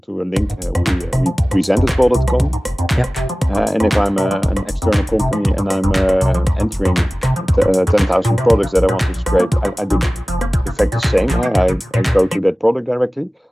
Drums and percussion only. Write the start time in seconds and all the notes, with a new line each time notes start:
0.36 kick, cross-stick, closed hi-hat
0.50 closed hi-hat
0.62 open hi-hat
0.75 cross-stick, closed hi-hat
0.87 kick, clap, closed hi-hat
1.00 closed hi-hat
1.13 cross-stick, open hi-hat
1.26 closed hi-hat
1.38 kick, closed hi-hat
1.51 cross-stick, closed hi-hat
1.63 open hi-hat
1.77 closed hi-hat
1.89 kick, cross-stick, clap, closed hi-hat
2.02 closed hi-hat
2.14 open hi-hat
2.28 cross-stick, closed hi-hat
2.40 kick, closed hi-hat
2.53 closed hi-hat
2.65 cross-stick, open hi-hat
2.78 closed hi-hat
2.91 kick, clap, closed hi-hat
3.04 cross-stick, closed hi-hat
3.16 clap, open hi-hat
3.29 closed hi-hat
3.41 kick, cross-stick, closed hi-hat
3.55 closed hi-hat
3.67 open hi-hat
3.80 cross-stick, closed hi-hat
3.92 kick, clap, closed hi-hat
4.06 closed hi-hat
4.18 cross-stick, open hi-hat
4.31 closed hi-hat
4.43 kick, closed hi-hat
4.56 cross-stick, closed hi-hat
4.69 open hi-hat
4.82 closed hi-hat
4.94 kick, cross-stick, clap, closed hi-hat
5.07 closed hi-hat
5.20 open hi-hat
5.33 cross-stick, closed hi-hat
5.45 kick, closed hi-hat
5.58 closed hi-hat
5.70 cross-stick, open hi-hat
5.84 closed hi-hat
5.96 kick, clap, closed hi-hat
6.09 cross-stick, closed hi-hat
6.21 open hi-hat
6.34 closed hi-hat
6.47 kick, cross-stick, closed hi-hat
6.60 closed hi-hat
6.72 open hi-hat
6.85 cross-stick, closed hi-hat
6.97 kick, clap, closed hi-hat
7.11 closed hi-hat
7.23 cross-stick, clap, open hi-hat
7.36 closed hi-hat
7.48 kick, closed hi-hat
7.62 cross-stick, closed hi-hat
7.74 open hi-hat
7.87 closed hi-hat
7.99 kick, cross-stick, clap, closed hi-hat
8.12 closed hi-hat
8.25 open hi-hat
8.38 cross-stick, closed hi-hat
8.50 kick, cross-stick, closed hi-hat
8.63 closed hi-hat
8.75 open hi-hat
8.89 cross-stick, closed hi-hat
9.01 kick, clap, closed hi-hat
9.14 closed hi-hat
9.26 cross-stick, open hi-hat
9.40 closed hi-hat
9.52 kick, closed hi-hat
9.65 cross-stick, closed hi-hat
9.77 open hi-hat
9.90 closed hi-hat
10.03 kick, cross-stick, clap, closed hi-hat
10.16 closed hi-hat
10.28 open hi-hat
10.41 cross-stick, closed hi-hat
10.53 kick, closed hi-hat
10.67 closed hi-hat
10.79 cross-stick, open hi-hat
10.92 closed hi-hat
11.04 kick, clap, closed hi-hat
11.17 cross-stick, closed hi-hat
11.30 clap, open hi-hat
11.43 closed hi-hat
11.55 kick, cross-stick, closed hi-hat
11.68 closed hi-hat
11.81 open hi-hat
11.94 cross-stick, closed hi-hat
12.06 kick, clap, closed hi-hat
12.19 closed hi-hat
12.31 cross-stick, open hi-hat